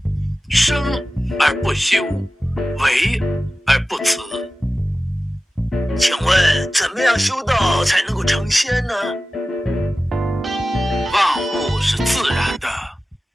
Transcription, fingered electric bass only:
\new Staff \with { instrumentName = "Fingered electric bass" } { \clef bass \time 4/4 \key g \mixolydian \tempo 4 = 95 g,,8 r16 bes,,16 b,,8 r16 b,,16 r8 g,,16 r8 g,16 r16 f,,16 | g,,8 r16 b,,16 g,,8 r16 bes,,16 r4 r16 b,,16 g,,16 f,,16 | g,,8 r16 bes,,16 b,,8 r16 b,,16 g,,8 r8. g,16 r16 f,,16 | g,,8 r16 b,,16 g,,8 r16 bes,,16 r4 r16 b,,16 g,,16 f,,16 |
g,,8 r8 b,,8 r4 g,,8 b,,16 r16 f,,16 r16 | }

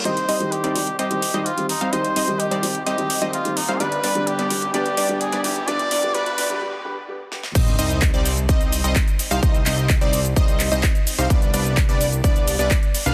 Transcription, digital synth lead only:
\new Staff \with { instrumentName = "Digital synth lead" } { \time 4/4 \key c \minor \tempo 4 = 128 ees''8 ees''8 r16 d''8 r16 ees''8. ees''8 r8 f''16 | ees''8 ees''8 r16 d''8 r16 ees''8. ees''8 r8 f''16 | d''8 d''8 r16 d''8 r16 d''8 d''8 r16 d''8 r16 | d''8 d''8 d''8 d''8 r2 |
ees''8 ees''8 r16 d''8 r16 ees''8. ees''8 r8 f''16 | ees''8 ees''8 r16 d''8 r16 ees''8. ees''8 r8 f''16 | d''8 d''8 r16 d''8 r16 d''8. d''8 r8 f''16 | }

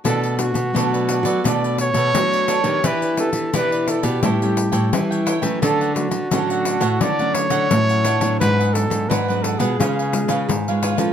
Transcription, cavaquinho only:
\new Staff \with { instrumentName = "Cavaquinho" } { \time 4/4 \key b \minor \tempo 4 = 86 <d' a' b' d''>16 <a' b' d''>16 r8 <d' a' b' d''>16 <a' b' d''>16 <d' a' b' d''>16 <a' b' d''>16 <d' a' b' d''>16 <a' b' d''>16 r16 <a' b'>8 <a' b' d''>16 <d' a' b' d''>16 <a' b' d''>16 | <e' g' b' d''>16 <g' b' d''>16 r8 <e' g' b' d''>16 <g' b' d''>16 <e' g' b' d''>16 <g' b' d''>16 <e' a' cis'' g''>16 <a' cis'' g''>16 r16 <a' cis'' g''>8 <a' cis'' g''>16 <e' a' cis'' g''>16 <a' cis'' g''>16 | <d' a' cis'' fis''>16 <a' cis'' fis''>16 r8 <d' a' cis'' fis''>16 <a' cis'' fis''>16 <d' a' cis'' fis''>16 <a' cis'' fis''>16 <d' a' cis'' fis''>16 <a' cis'' fis''>16 r16 <a' cis'' fis''>8 <a' cis'' fis''>16 <d' a' cis'' fis''>16 <a' cis'' fis''>16 | <d' gis' b' fis''>16 <gis' b' fis''>16 r8 <d' gis' b' fis''>16 <gis' b' fis''>16 <d' gis' b' fis''>16 <gis' b' fis''>16 <eis' b' cis'' eis''>16 <b' cis'' eis''>16 r16 <b' cis'' eis''>8 <b' cis'' eis''>16 <eis' b' cis'' eis''>16 <b' cis'' eis''>16 | }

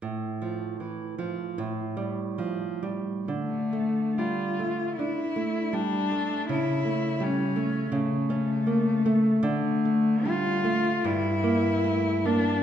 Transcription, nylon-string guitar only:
\new Staff \with { instrumentName = "Nylon-string guitar" } { \clef bass \time 4/4 \key d \minor \tempo 4 = 77 a,8 f8 e8 f8 a,8 g8 f8 g8 | d8 a8 g8 a8 d'8 a8 g8 a8 | cis8 a8 g8 a8 cis8 cis'8 bes8 a8 | d8 a8 g8 a8 g,8 bes8 a8 bes8 | }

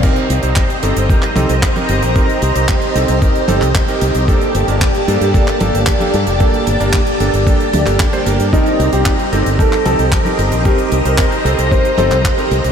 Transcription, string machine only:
\new Staff \with { instrumentName = "String machine" } { \time 4/4 \key c \dorian \tempo 4 = 113 << { <c'' ees'' bes''>1~ | <c'' ees'' bes''>1 | <bes d'' a''>1~ | <bes d'' a''>1 |
<c'' ees'' bes''>1~ | <c'' ees'' bes''>1 | } \\ { g'1~ | g'1~ | g'1~ | g'1~ |
g'1~ | g'1 | } >> }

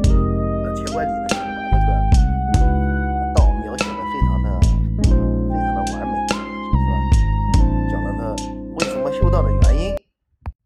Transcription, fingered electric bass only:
\new Staff \with { instrumentName = "Fingered electric bass" } { \clef bass \time 6/8 \key des \lydian \tempo 4. = 48 f,,2 aes,,8 c,8 | des,2 ces,8 a,,8 | bes,,2 c,8 aes,,8 | a,,2 g,,8 e,,8 | }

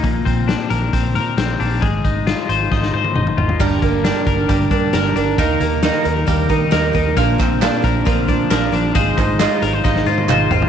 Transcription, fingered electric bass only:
\new Staff \with { instrumentName = "Fingered electric bass" } { \clef bass \time 4/4 \key bes \mixolydian \tempo 4 = 135 bes,,8 bes,,8. r16 bes,,8 bes,,8 bes,8 bes,,8 bes,,8 | aes,,8 aes,,8. r16 aes,,8 aes,,8 aes,8 aes,,8 aes,,8 | g,,8 g,,8. r16 g,,8 g,,8 g,8 g,,8 g,,8 | ees,8 ees,8. r16 ees,8 ees,8 ees8 ees,8 ees,8 |
bes,,8 bes,,8. r16 bes,,8 bes,,8 bes,8 bes,,8 bes,,8 | aes,,8 aes,,8. r16 aes,,8 aes,,8 aes,8 aes,,8 aes,,8 | }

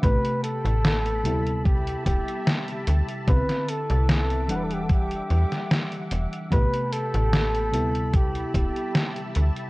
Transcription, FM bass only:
\new Staff \with { instrumentName = "FM bass" } { \clef bass \time 4/4 \key d \mixolydian \tempo 4 = 74 a,,16 r8 a,,8. d,4 d,,16 r8. d,16 r16 | c,16 r8 c,8. e,,4 e,16 r8. e,,16 r16 | a,,16 r8 a,,8. d,4 d,,16 r8. d,16 r16 | }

